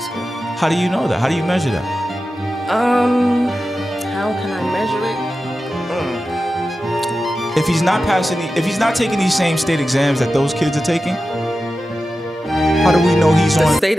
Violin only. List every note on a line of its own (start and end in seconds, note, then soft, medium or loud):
0.00 0.13 C6 medium
0.13 0.43 D6 medium
0.42 0.71 A#5 medium
0.69 1.14 G5 medium
1.12 1.27 F5 medium
1.26 1.67 G5 medium
1.68 1.81 G#5 medium
1.81 2.08 A#5 medium
2.09 2.17 F5 medium
2.37 3.50 G5 medium
3.48 3.78 D5 medium
3.77 3.93 D#5 medium
3.91 4.06 F5 medium
4.04 4.49 G5 medium
4.47 4.59 G#5 medium
4.60 5.01 A#5 medium
5.02 5.18 G#5 medium
5.16 5.32 G5 medium
5.30 5.61 F5 medium
5.59 5.73 D#5 medium
5.71 6.01 D5 medium
5.99 6.16 D#5 medium
6.14 6.27 F5 medium
6.27 6.68 G5 medium
6.69 6.75 G#5 medium
6.83 7.26 A#5 medium
7.25 7.37 C6 medium
7.37 7.51 D6 medium
7.51 7.79 C6 medium
7.81 7.95 A#5 medium
7.93 8.22 A#4 medium
8.21 8.35 C5 medium
8.36 8.51 D5 medium
8.49 8.94 D#5 medium
8.93 9.07 F5 medium
9.06 9.49 G5 medium
9.48 9.61 D#5 medium
9.61 10.03 D5 medium
10.05 10.20 D#5 medium
10.18 12.18 F5 medium
12.47 12.76 G5 medium
12.75 13.02 G#5 medium
13.03 13.11 A#5 medium
13.30 13.60 G5 medium
13.59 13.75 A#5 loud
13.73 13.79 C6 medium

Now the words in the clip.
school. How do you know that? How do you measure that? Um, how can I measure it? Mm. If he's not passing, the, if he's not taking these same state exams that those kids are taking, how do we know he's The on? The state